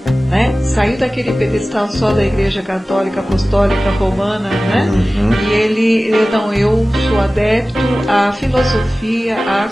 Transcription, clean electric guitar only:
X:1
M:4/4
L:1/16
Q:"Swing 16ths" 1/4=74
K:Gphr
V:1 name="Clean electric guitar"
z16 | z2 [DGBd] z3 [DGBd] z3 [DGBd] z3 [DGBd] z | z2 [CEGc] z3 [CEGc] z3 [CFAc] z3 [CFAc] z |]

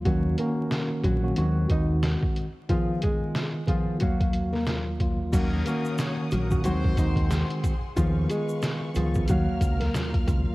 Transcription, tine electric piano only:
X:1
M:4/4
L:1/16
Q:"Swing 16ths" 1/4=91
K:Ebm
V:1 name="Tine electric piano"
[E,B,DG]2 [E,B,DG]4- [E,B,DG] [E,B,DG] [E,A,=CG]6 z2 | [E,CFA]6 [E,CFA]2 [E,,G,B,f]4 [E,,G,B,F]2 [E,,G,B,F]2 | [E,B,DG]2 [E,B,DG]4- [E,B,DG] [E,B,DG] [E,A,=CG]6 z2 | [E,CFA]6 [E,CFA]2 [E,,G,B,f]4 [E,,G,B,F]2 [E,,G,B,F]2 |]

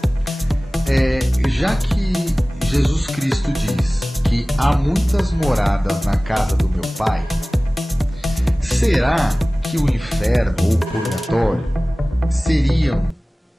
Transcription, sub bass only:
X:1
M:4/4
L:1/16
Q:"Swing 16ths" 1/4=128
K:Clyd
V:1 name="Sub bass" clef=bass
z E,,, z E,,,2 z E,,, B,,,2 z B,,,3 z E,,,2 | z E,,, z E,,,2 z E,,, B,,,2 z4 z D,,, z | z E,,, z E,,,2 z E,,, B,,,2 z B,,,3 z E,,,2 | z E,,, z E,,,2 z E,,, B,,,2 z4 z D,,, z |
z E,,, z E,,,2 z E,,, B,,,2 z B,,,3 z E,,,2 | z E,,, z E,,,2 z E,,, B,,,2 z E,,2 z4 | z E,,, z E,,,2 z E,,, B,,,2 z B,,,3 z E,,,2 |]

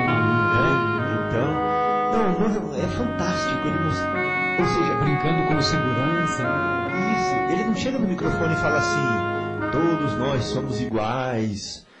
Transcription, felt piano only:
X:1
M:6/8
L:1/16
Q:3/8=44
K:F#
V:1 name="Felt piano" clef=bass
[D,G,D] G, G, G, G, G, D G, G, G, G, G, | F, C F, C F, C F, C F, C F, C | C, F, C F, C F, C F, C F, C F, | G, G, G, G, G, G, D G, G, G, G, G, |]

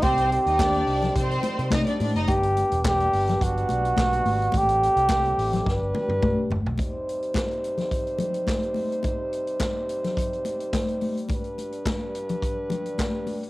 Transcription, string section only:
X:1
M:4/4
L:1/16
Q:1/4=106
K:Clyd
V:1 name="String section"
[Cc]2 z [_E_e] [Dd]4 [Cc]4 [Ee] [Dd] [Dd] [Ee] | z16 | z16 | z16 |
z16 | z16 |]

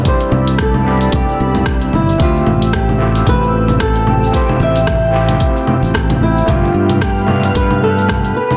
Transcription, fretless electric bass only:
X:1
M:4/4
L:1/16
Q:"Swing 16ths" 1/4=112
K:Ddor
V:1 name="Fretless electric bass" clef=bass
z2 C,,6 C,, z C,,4 G,,,2 | D,,2 A,,,6 A,,,8 | z2 A,,,6 z3 A,,,3 A,,,2 | G,,,2 G,,6 G,,6 z2 |]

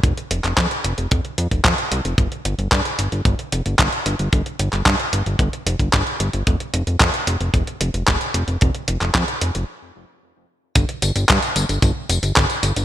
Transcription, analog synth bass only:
X:1
M:4/4
L:1/16
Q:1/4=112
K:Fmix
V:1 name="Analog synth bass" clef=bass
F,,, z F,,, F,,, F,, z F,,, F,,, F,,, z F,, F,,, F,, z C,, F,,, | G,,, z G,,, G,,, G,, z G,,, G,,, G,,, z F,,, G,,, G,,, z G,,, G,,, | G,,, z G,,, G,,, G,, z G,,, G,,, G,,, z F,,, G,,, G,,, z G,,, G,,, | F,,, z F,,, F,,, F,, z F,,, F,,, F,,, z F,,, F,,, F,,, z F,,, F,,, |
F,,, z F,,, F,,, F,, z F,,, F,,, z8 | G,,, z G,,, G,,, G,, z G,,, G,,, G,,, z F,,, G,,, G,,, z G,,, G,,, |]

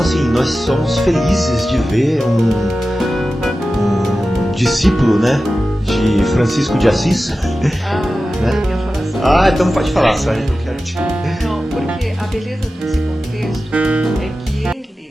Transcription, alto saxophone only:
X:1
M:4/4
L:1/8
Q:"Swing" 1/4=196
K:Ebm
V:1 name="Alto saxophone"
G3 A B d d e- | e4 z2 d B- | B3 =B2 z B A- | A3 B2 z B G- |
G3 A2 z B2 | B G2 E =D3 z | z8 | z8 |
z8 | z8 | z8 | z8 |]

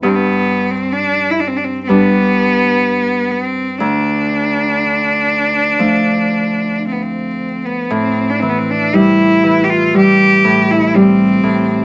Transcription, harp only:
X:1
M:4/4
L:1/8
Q:1/4=61
K:Am
V:1 name="Harp" clef=bass
G,,4 [G,DB]4 | D,,4 [F,A,D]4 | A,, E, G, E, G, A,, G, A,, |]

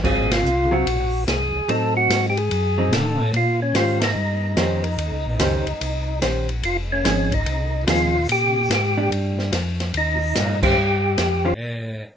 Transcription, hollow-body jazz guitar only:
X:1
M:4/4
L:1/8
Q:"Swing" 1/4=145
K:Ebmix
V:1 name="Hollow-body jazz guitar"
[_G,CF] z2 [G,CF] z4 | [^F,CE]3 z2 [F,CE] z2 | z2 [E,DGc] z3 [E,DGc] z | z2 [E,DGc] z3 [E,DGc] z |
z2 [F,CEA] z3 [F,CEA] z | z3 [=DG]3 z2 | z3 [E,DGc] z3 [E,DGc] |]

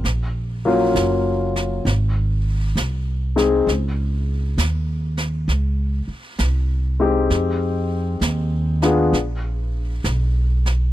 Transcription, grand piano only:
X:1
M:4/4
L:1/8
Q:"Swing" 1/4=66
K:Fphr
V:1 name="Grand piano"
z [G,B,DF] z4 z [A,CEA] | z6 z [A,CE=G]- | [A,CE=G]2 z [_C=DFA] z4 |]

